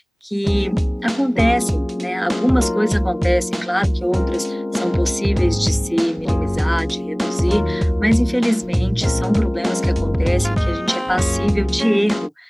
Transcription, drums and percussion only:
0.47 kick loud
0.47 closed hi-hat medium
0.77 kick loud
0.77 closed hi-hat medium
1.08 snare loud
1.08 closed hi-hat loud
1.39 kick medium
1.39 closed hi-hat medium
1.69 kick medium
1.69 closed hi-hat medium
1.89 closed hi-hat medium
2.00 closed hi-hat medium
2.30 snare loud
2.30 closed hi-hat medium
2.49 kick medium
2.61 closed hi-hat medium
2.92 kick loud
2.92 closed hi-hat medium
3.22 kick loud
3.22 closed hi-hat medium
3.53 snare loud
3.53 closed hi-hat loud
3.83 kick medium
3.83 closed hi-hat medium
4.14 kick medium
4.14 closed hi-hat medium
4.34 closed hi-hat medium
4.45 closed hi-hat medium
4.75 snare loud
4.75 closed hi-hat medium
4.94 kick medium
5.06 closed hi-hat medium
5.25 kick medium
5.36 kick loud
5.36 closed hi-hat medium
5.67 kick loud
5.67 closed hi-hat medium
5.98 snare loud
5.98 closed hi-hat loud
6.28 kick medium
6.28 closed hi-hat medium
6.58 kick medium
6.58 closed hi-hat medium
6.79 closed hi-hat medium
6.90 closed hi-hat medium
7.20 snare loud
7.20 closed hi-hat medium
7.39 kick medium
7.51 closed hi-hat medium
7.81 kick loud
7.81 closed hi-hat medium
8.11 kick loud
8.11 closed hi-hat medium
8.43 snare loud
8.43 closed hi-hat loud
8.73 kick medium
8.73 closed hi-hat medium
9.03 kick medium
9.03 closed hi-hat medium
9.24 closed hi-hat medium
9.34 kick medium
9.34 closed hi-hat medium
9.64 snare loud
9.64 closed hi-hat medium
9.84 kick medium
9.84 closed hi-hat medium
9.96 closed hi-hat medium
10.14 kick medium
10.26 kick loud
10.26 closed hi-hat medium
10.56 kick loud
10.56 closed hi-hat medium
10.88 snare loud
10.88 closed hi-hat loud
11.18 kick medium
11.18 closed hi-hat medium
11.48 kick medium
11.48 closed hi-hat medium
11.69 closed hi-hat medium
11.79 closed hi-hat medium
12.10 snare loud
12.10 closed hi-hat medium

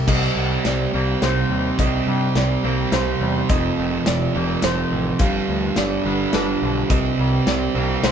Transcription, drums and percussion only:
0.08 kick medium
0.08 crash medium
0.65 snare medium
0.65 closed hi-hat soft
1.22 snare medium
1.22 closed hi-hat soft
1.79 kick medium
1.79 closed hi-hat medium
2.36 snare medium
2.36 closed hi-hat soft
2.92 snare medium
2.92 closed hi-hat medium
3.49 kick medium
3.49 closed hi-hat medium
4.06 snare medium
4.06 closed hi-hat medium
4.62 snare medium
4.62 closed hi-hat medium
5.19 kick medium
5.19 closed hi-hat medium
5.76 snare medium
5.76 closed hi-hat soft
6.33 snare medium
6.33 closed hi-hat soft
6.90 kick medium
6.90 closed hi-hat soft
7.47 snare medium
7.47 closed hi-hat soft
8.04 snare medium
8.04 closed hi-hat medium

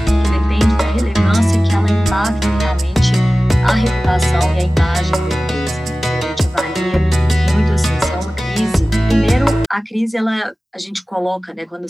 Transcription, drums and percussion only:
0.08 shaker medium
0.26 shaker soft
0.61 kick loud
0.61 shaker medium
0.79 snare medium
0.79 shaker medium
0.98 shaker soft
1.35 shaker medium
1.53 shaker soft
1.71 shaker soft
2.07 shaker medium
2.25 shaker medium
2.43 shaker soft
2.79 shaker medium
2.96 kick loud
2.96 shaker medium
3.15 shaker soft
3.50 kick loud
3.50 shaker medium
3.69 snare medium
3.69 shaker soft
3.88 shaker soft
4.04 kick medium
4.24 shaker medium
4.42 shaker medium
4.60 shaker soft
4.77 kick loud
4.96 shaker medium
5.13 snare medium
5.13 shaker medium
5.32 shaker soft
5.68 shaker medium
5.86 shaker soft
6.04 shaker soft
6.39 kick loud
6.39 shaker medium
6.58 snare medium
6.58 shaker soft
6.77 shaker soft
7.13 shaker medium
7.31 shaker soft
7.49 shaker soft
7.85 shaker medium
8.02 snare medium
8.02 shaker medium
8.21 shaker soft
8.57 shaker medium
8.74 kick loud
8.74 shaker medium
8.93 shaker soft
9.28 kick loud
9.28 shaker medium
9.47 snare medium
9.47 shaker soft

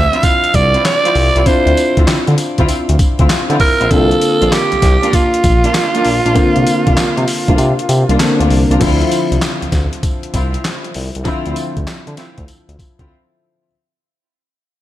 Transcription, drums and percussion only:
0.13 closed hi-hat medium
0.23 kick loud
0.23 closed hi-hat medium
0.23 tambourine medium
0.44 closed hi-hat medium
0.54 kick loud
0.54 closed hi-hat medium
0.54 tambourine medium
0.74 closed hi-hat medium
0.85 snare loud
0.85 clap medium
0.85 closed hi-hat medium
0.85 tambourine medium
1.05 closed hi-hat medium
1.15 open hi-hat medium
1.36 closed hi-hat medium
1.46 kick loud
1.46 closed hi-hat medium
1.46 tambourine medium
1.67 closed hi-hat medium
1.77 closed hi-hat medium
1.77 tambourine medium
1.97 kick medium
1.97 closed hi-hat medium
2.07 snare loud
2.07 clap medium
2.07 closed hi-hat medium
2.07 tambourine medium
2.27 closed hi-hat medium
2.38 closed hi-hat medium
2.38 tambourine medium
2.58 kick medium
2.58 closed hi-hat medium
2.68 closed hi-hat medium
2.68 tambourine medium
2.89 closed hi-hat medium
2.99 kick loud
2.99 closed hi-hat medium
2.99 tambourine medium
3.19 kick loud
3.19 closed hi-hat medium
3.29 snare loud
3.29 clap loud
3.29 closed hi-hat medium
3.29 tambourine medium
3.50 closed hi-hat medium
3.60 kick loud
3.60 open hi-hat medium
3.81 closed hi-hat medium
3.91 kick loud
3.91 closed hi-hat medium
3.91 tambourine medium
4.11 closed hi-hat medium
4.21 closed hi-hat medium
4.21 tambourine medium
4.42 closed hi-hat medium
4.52 snare loud
4.52 clap medium
4.52 closed hi-hat medium
4.52 tambourine medium
4.72 closed hi-hat medium
4.82 kick medium
4.82 snare medium
4.82 closed hi-hat medium
4.82 tambourine medium
5.03 closed hi-hat medium
5.13 kick medium
5.13 closed hi-hat medium
5.13 tambourine medium
5.34 closed hi-hat medium
5.44 kick medium
5.44 closed hi-hat medium
5.44 tambourine medium
5.64 closed hi-hat medium
5.74 snare loud
5.74 clap medium
5.74 closed hi-hat medium
5.74 tambourine medium
5.95 closed hi-hat medium
6.05 open hi-hat medium
6.26 closed hi-hat medium
6.36 kick loud
6.36 closed hi-hat medium
6.36 tambourine medium
6.56 closed hi-hat medium
6.67 closed hi-hat medium
6.67 tambourine medium
6.87 kick loud
6.87 closed hi-hat medium
6.97 snare loud
6.97 clap medium
6.97 closed hi-hat medium
6.97 tambourine medium
7.17 closed hi-hat medium
7.28 open hi-hat medium
7.28 tambourine medium
7.48 kick medium
7.48 closed hi-hat medium
7.58 closed hi-hat medium
7.58 tambourine medium
7.79 closed hi-hat medium
7.89 closed hi-hat medium
7.89 tambourine medium
8.09 closed hi-hat medium
8.19 snare loud
8.19 clap loud
8.19 closed hi-hat medium
8.19 tambourine medium
8.41 closed hi-hat medium
8.50 open hi-hat medium
8.71 closed hi-hat medium
8.81 kick loud
8.81 closed hi-hat medium
8.81 crash medium
8.81 tambourine medium
9.01 closed hi-hat medium
9.12 closed hi-hat medium
9.12 tambourine medium
9.32 closed hi-hat medium
9.42 snare loud
9.42 clap medium
9.42 closed hi-hat medium
9.42 tambourine loud
9.62 closed hi-hat medium
9.72 kick loud
9.72 snare medium
9.72 closed hi-hat medium
9.72 tambourine medium
9.93 closed hi-hat medium
10.03 kick medium
10.03 closed hi-hat medium
10.03 tambourine medium
10.23 closed hi-hat medium
10.34 kick medium
10.34 closed hi-hat medium
10.34 tambourine medium
10.54 closed hi-hat medium
10.64 snare loud
10.64 clap medium
10.64 closed hi-hat medium
10.64 tambourine medium
10.84 closed hi-hat medium
10.94 open hi-hat medium
11.15 closed hi-hat medium
11.25 kick loud
11.25 closed hi-hat medium
11.25 tambourine medium
11.46 closed hi-hat medium
11.56 closed hi-hat medium
11.56 tambourine medium
11.77 kick medium
11.77 closed hi-hat medium
11.87 snare loud
11.87 clap medium
11.87 closed hi-hat medium
11.87 tambourine medium
12.07 closed hi-hat soft
12.17 snare medium
12.17 closed hi-hat medium
12.17 tambourine medium
12.38 kick medium
12.38 closed hi-hat medium
12.48 closed hi-hat medium
12.48 tambourine medium
12.69 closed hi-hat medium
12.79 kick medium
12.79 closed hi-hat medium
12.79 tambourine medium
12.99 kick medium
12.99 closed hi-hat medium

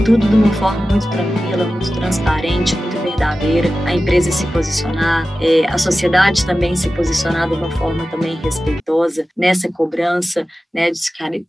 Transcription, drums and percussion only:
0.23 snare soft
0.23 closed hi-hat medium
0.45 snare loud
0.45 closed hi-hat medium
0.67 closed hi-hat medium
0.90 kick loud
0.90 closed hi-hat medium
1.13 snare soft
1.13 closed hi-hat medium
1.36 snare loud
1.36 closed hi-hat medium
1.59 snare soft
1.59 closed hi-hat medium
1.82 snare soft
1.82 closed hi-hat medium
2.05 closed hi-hat medium
2.27 kick loud
2.27 closed hi-hat loud
2.50 kick medium
2.50 closed hi-hat medium
2.72 snare loud
2.72 closed hi-hat loud
2.95 closed hi-hat medium
3.18 kick loud
3.18 closed hi-hat medium
3.41 snare soft
3.41 closed hi-hat medium
3.64 snare loud
3.64 closed hi-hat loud
3.87 closed hi-hat medium
4.10 kick loud
4.10 snare medium
4.25 snare medium
4.40 snare loud
4.55 kick loud
4.55 closed hi-hat medium
4.79 closed hi-hat medium
5.01 snare loud
5.01 closed hi-hat medium
5.25 closed hi-hat medium
5.47 closed hi-hat medium
5.70 closed hi-hat medium
5.93 snare loud
5.93 closed hi-hat medium
6.15 closed hi-hat medium
6.38 kick medium
6.38 snare soft
6.38 closed hi-hat medium
6.61 kick medium
6.61 closed hi-hat medium
6.84 kick loud
6.84 closed hi-hat medium
7.07 kick medium
7.07 snare soft
7.07 closed hi-hat medium
7.30 snare loud
7.30 closed hi-hat medium
7.53 closed hi-hat medium
7.75 kick loud
7.75 closed hi-hat medium
7.99 closed hi-hat medium
8.21 snare loud
8.21 closed hi-hat medium
8.44 kick medium
8.44 closed hi-hat medium
8.66 kick medium
8.66 closed hi-hat medium

